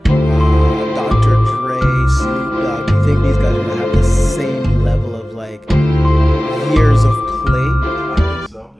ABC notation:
X:1
M:4/4
L:1/16
Q:"Swing 16ths" 1/4=85
K:Dm
V:1 name="Glockenspiel"
z2 c'4 d'2 d'2 f'2 z4 | z16 | z2 c'4 d'2 d'2 f'2 z4 |]
V:2 name="String section"
[D,A,EFGc]8- [D,A,EFGc]3 z [D,A,EFGc]2 [D,A,EFGc]2 | [G,,D,A,Fc]12- [G,,D,A,Fc]2 z2 | [D,A,EFGc]8- [D,A,EFGc]3 z [D,A,EFGc]2 [E,EG=Bd]2 |]
V:3 name="Upright bass" clef=bass
D,,4 z2 A,,,2 z2 C,,2 z4 | G,,,4 z2 F,,,2 z2 G,,,2 z4 | D,,4 z2 A,,,2 z2 C,,2 z2 E,,2 |]